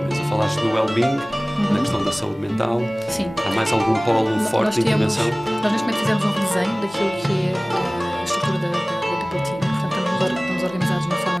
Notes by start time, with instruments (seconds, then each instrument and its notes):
Already playing: upright bass C#2
0.11 upright bass D2, steel-string acoustic guitar D3, violin F4, bouzouki A4
0.40 steel-string acoustic guitar D4 F4 A4, violin A4, bouzouki C#5
0.57 violin A#4, bouzouki D5
0.70 upright bass A1, steel-string acoustic guitar A3
0.87 violin C#5, bouzouki E5
1.00 steel-string acoustic guitar D4 F4 A4, violin D5, bouzouki F5
1.18 violin A4, bouzouki C#5
1.29 upright bass G1, steel-string acoustic guitar G3, violin A#4, bouzouki D5
1.40 bouzouki D5
1.48 bouzouki D5
1.56 steel-string acoustic guitar D4 G4, bouzouki D5
1.61 steel-string acoustic guitar A#4, bouzouki D5
1.71 bouzouki D5
1.78 bouzouki D5
1.84 bouzouki D5
1.89 upright bass E2, steel-string acoustic guitar D3, bouzouki D5
1.99 bouzouki D5
2.07 bouzouki D5
2.19 steel-string acoustic guitar D4 G4 A#4
2.48 upright bass A1, steel-string acoustic guitar A3
2.78 steel-string acoustic guitar E4 A4 C#5
3.08 upright bass E2, steel-string acoustic guitar E3
3.37 steel-string acoustic guitar E4 A4 C#5, violin A#4, bouzouki D5
3.52 violin G4, bouzouki A#4
3.66 steel-string acoustic guitar D3, violin F4, bouzouki A4
3.80 violin E4, bouzouki G4
3.95 violin D4, steel-string acoustic guitar D4 F4 A4, bouzouki F4
4.09 violin C#4, bouzouki E4
4.26 violin A3, steel-string acoustic guitar A3, bouzouki D4
4.56 steel-string acoustic guitar D4 F4 A4
4.86 upright bass D2, steel-string acoustic guitar D3, violin F4, bouzouki A4, darbuka dum
5.16 steel-string acoustic guitar D4 F4 A4, violin G4, bouzouki A#4, darbuka tek
5.32 violin F4, bouzouki A4
5.45 upright bass A#1, steel-string acoustic guitar A3, violin F4, bouzouki A4, darbuka tek
5.62 violin A4, bouzouki C#5
5.75 steel-string acoustic guitar D4 F4 A4, darbuka tek
5.92 violin A#4, bouzouki D5
6.05 upright bass A1, steel-string acoustic guitar A3, violin A4, bouzouki C#5, darbuka dum
6.21 violin A#4, bouzouki D5
6.34 steel-string acoustic guitar E4 A4 C#5, violin A4, bouzouki C#5, darbuka tek
6.51 violin G4, bouzouki A#4
6.64 upright bass A1, steel-string acoustic guitar E3, violin E4, bouzouki A4, darbuka tek
6.94 steel-string acoustic guitar E4 A4 C#5, violin F4, bouzouki A4, darbuka tek
7.24 upright bass A#1, steel-string acoustic guitar A#3, violin F4, bouzouki A4, darbuka dum
7.53 steel-string acoustic guitar F4 A#4 D5, violin G4, bouzouki A#4, darbuka tek
7.70 violin F4, bouzouki G4 A4
7.75 violin E4, bouzouki A4
7.79 violin F4
7.83 upright bass F2, steel-string acoustic guitar F3, violin F4, bouzouki A4, darbuka tek
8.00 violin A4, bouzouki C#5
8.13 steel-string acoustic guitar F4 A#4 D5, darbuka tek
8.30 violin A#4, bouzouki D5
8.43 upright bass A1, steel-string acoustic guitar A3, violin A4, bouzouki C#5, darbuka dum
8.72 steel-string acoustic guitar E4 A4 C#5, violin A#4, bouzouki D5, darbuka tek
8.88 violin A4, bouzouki C#5
9.02 upright bass G2, steel-string acoustic guitar E3, violin E4, bouzouki A4, darbuka tek
9.17 upright bass E2, darbuka tek
9.32 upright bass C#2, steel-string acoustic guitar E4 A4 C#5, darbuka tek
9.47 upright bass A1
9.61 upright bass A1, steel-string acoustic guitar A3, violin A4, bouzouki C#5, darbuka dum
9.91 steel-string acoustic guitar E4 A4 C5, violin A#4, bouzouki D5, darbuka tek
10.06 violin A4, bouzouki C#5
10.20 upright bass E2, steel-string acoustic guitar E3, violin A4, bouzouki C#5, darbuka tek
10.36 violin C#5, bouzouki E5
10.51 steel-string acoustic guitar E4 A4 C5, darbuka tek
10.80 upright bass A1, steel-string acoustic guitar A3, violin A4, bouzouki C#5, darbuka dum
11.10 steel-string acoustic guitar E4 A4 C#5, violin A#4, bouzouki D5, darbuka tek
11.26 violin A4, bouzouki C#5